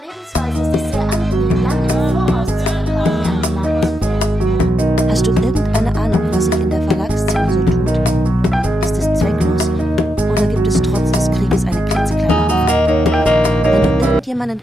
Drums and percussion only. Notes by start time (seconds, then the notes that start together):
0.35 high bongo, high conga, maracas
0.55 high conga, maracas
0.73 high bongo, high conga, maracas
0.92 high bongo, high conga, maracas
1.12 high bongo, high conga, maracas
1.31 high bongo, high conga, maracas
1.50 high bongo, low bongo, high conga, maracas
1.70 high bongo, high conga, maracas
1.89 high bongo, high conga, maracas
2.08 high conga, maracas
2.28 high bongo, high conga, maracas
2.47 high bongo, maracas
2.66 high bongo, high conga, maracas
2.86 high bongo, high conga, maracas
3.05 high bongo, low bongo, high conga, maracas
3.24 high bongo, high conga, maracas
3.43 high bongo, high conga, maracas
3.63 high conga, maracas
3.83 high bongo, high conga, maracas
4.02 high bongo, high conga, maracas
4.21 high bongo, high conga, maracas
4.41 high bongo, high conga, maracas
4.60 high bongo, low bongo, high conga, maracas
4.79 high bongo, high conga, maracas
4.98 high bongo, high conga, maracas
5.17 high conga, maracas
5.36 high bongo, high conga, maracas
5.56 high bongo, maracas
5.75 high bongo, high conga, maracas
5.94 high bongo, high conga, maracas
6.13 high bongo, low bongo, high conga, maracas
6.33 high bongo, high conga, maracas
6.52 high bongo, high conga, maracas
6.71 high conga, maracas
6.90 high bongo, high conga, maracas
7.09 high bongo, high conga, maracas
7.28 high bongo, high conga, maracas
7.48 high bongo, high conga, maracas
7.67 high bongo, low bongo, high conga, maracas
7.86 high bongo, high conga, maracas
8.06 high bongo, high conga, maracas
8.25 high conga, maracas
8.44 high bongo, high conga, maracas
8.64 high bongo, maracas
8.83 high bongo, high conga, maracas
9.02 high bongo, high conga, maracas
9.21 high bongo, low bongo, high conga, maracas
9.41 high bongo, high conga, maracas
9.60 high bongo, high conga, maracas
9.79 high conga, maracas
9.98 high bongo, high conga, maracas
10.17 high bongo, high conga, maracas
10.37 high bongo, high conga, maracas
10.56 high bongo, high conga, maracas
10.75 high bongo, low bongo, high conga, maracas
10.94 high bongo, high conga, maracas
11.14 high bongo, high conga, maracas
11.32 high conga, maracas
11.51 high bongo, high conga, maracas
11.72 high bongo, maracas
11.90 high bongo, high conga, maracas
12.10 high bongo, high conga, maracas
12.29 high bongo, low bongo, high conga, maracas
12.49 high bongo, maracas
12.67 high bongo, high conga, maracas
12.86 high conga, maracas
13.06 high bongo, high conga, maracas
13.25 high bongo, high conga, maracas
13.44 high bongo, high conga, maracas
13.64 high bongo, high conga, maracas
13.82 high bongo, low bongo, high conga, maracas
14.02 high bongo, high conga, maracas